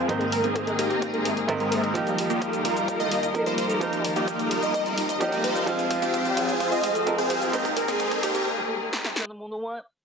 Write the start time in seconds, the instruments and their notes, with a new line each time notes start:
Already playing: grand piano F3 G#3 C4 F4 A#4, string section C4
0.08 grand piano G#2 D#3 A#3 C4 C5, string section G#2 D#3 A#3 G#4, supersaw synth G#3 A#3 C4 D#4 A#4, kick, closed hi-hat
0.21 closed hi-hat
0.32 digital synth lead A#4, open hi-hat
0.44 supersaw synth G#3 A#3 C4 D#4 G#4, closed hi-hat
0.56 kick, closed hi-hat
0.67 closed hi-hat
0.79 supersaw synth G#3 A#3 C4 D#4 A#4, digital synth lead G4, open hi-hat
0.90 digital synth lead G4, closed hi-hat
1.02 kick, closed hi-hat
1.14 supersaw synth G#3 A#3 C4 D#4 A#4, closed hi-hat
1.25 open hi-hat
1.37 closed hi-hat
1.48 grand piano G#2 D#3 A#3 C4 A#4, kick, closed hi-hat
1.60 supersaw synth G#3 A#3 C4 D#4 A#4, closed hi-hat
1.72 open hi-hat
1.84 closed hi-hat
1.94 string section D#2 G3 F4 A#4, grand piano F3 A#3 D#4 G4, supersaw synth G3 A#3 D#4 F4 A#4, kick, closed hi-hat, riser, cabasa
2.07 closed hi-hat, cabasa
2.18 open hi-hat
2.30 supersaw synth G3 A#3 D#4 F4 G4, closed hi-hat, cabasa
2.42 kick, closed hi-hat, cabasa
2.53 closed hi-hat, cabasa
2.65 supersaw synth G3 A#3 D#4 F4 A#4, open hi-hat
2.77 closed hi-hat, cabasa
2.88 kick, closed hi-hat, cabasa
3.00 supersaw synth G3 A#3 D#4 F4 A#4, digital synth lead D#5, closed hi-hat, cabasa
3.11 open hi-hat
3.23 closed hi-hat, cabasa
3.34 grand piano F3 A#3 D#4 A#4, kick, closed hi-hat, cabasa
3.46 supersaw synth G3 A#3 D#4 F4 A#4, digital synth lead C5, closed hi-hat, cabasa
3.58 digital synth lead C5, open hi-hat
3.70 closed hi-hat, cabasa
3.80 grand piano F3 A#3 D#4 C5, supersaw synth G3 A#3 D#4 F4 A#4, string section D#4, kick, closed hi-hat, cabasa
3.93 closed hi-hat, cabasa
4.04 open hi-hat
4.16 supersaw synth G3 A#3 D#4 F4 G4, closed hi-hat, cabasa
4.28 kick, closed hi-hat, cabasa
4.39 closed hi-hat, cabasa
4.51 supersaw synth G3 A#3 D#4 F4 A#4, open hi-hat
4.63 digital synth lead D#5, closed hi-hat, cabasa
4.74 digital synth lead D#5, kick, closed hi-hat, cabasa
4.86 supersaw synth G3 A#3 D#4 F4 A#4, closed hi-hat, cabasa
4.98 open hi-hat
5.09 digital synth lead D#5, closed hi-hat, cabasa
5.20 grand piano F3 A#3 D#4 G4, digital synth lead D#5, kick, closed hi-hat, cabasa
5.32 supersaw synth G3 A#3 D#4 F4 A#4, closed hi-hat, cabasa
5.44 digital synth lead C5, open hi-hat
5.56 closed hi-hat, cabasa
5.66 string section F2 F3 G#3 C4 C5, grand piano F3 G#3 C4 F4, supersaw synth C4 G#4, kick, closed hi-hat, cabasa
5.79 closed hi-hat, cabasa
5.91 kick, open hi-hat
6.02 supersaw synth C4 F4 G4, closed hi-hat, cabasa
6.14 kick, closed hi-hat, cabasa
6.25 closed hi-hat, cabasa
6.37 supersaw synth C4 F4 G#4, kick, open hi-hat
6.49 closed hi-hat, cabasa
6.60 kick, closed hi-hat, cabasa
6.72 supersaw synth C4 F4 G#4, digital synth lead D#5, closed hi-hat, cabasa
6.84 kick, open hi-hat
6.95 closed hi-hat, cabasa
7.06 grand piano F3 G#3 C4 A#4, kick, closed hi-hat, cabasa
7.18 supersaw synth C4 F4 G#4, digital synth lead C5, closed hi-hat, cabasa
7.30 digital synth lead C5, kick, open hi-hat
7.42 closed hi-hat, cabasa
7.52 grand piano G#2 D#3 A#3 C4 C5, string section G#2 D#3 A#3 G#4, supersaw synth G#3 A#3 C4 D#4 A#4, kick, closed hi-hat, cabasa
7.65 kick, closed hi-hat, cabasa
7.77 digital synth lead A#4, kick, open hi-hat
7.88 supersaw synth G#3 A#3 C4 D#4 G#4, kick, open hi-hat, cabasa
8.00 kick, closed hi-hat, cabasa
8.11 kick, closed hi-hat, cabasa
8.23 supersaw synth G#3 A#3 C4 D#4 A#4, digital synth lead G4, kick, open hi-hat
8.35 digital synth lead G4, kick, closed hi-hat, cabasa
8.93 snare
9.04 snare
9.16 snare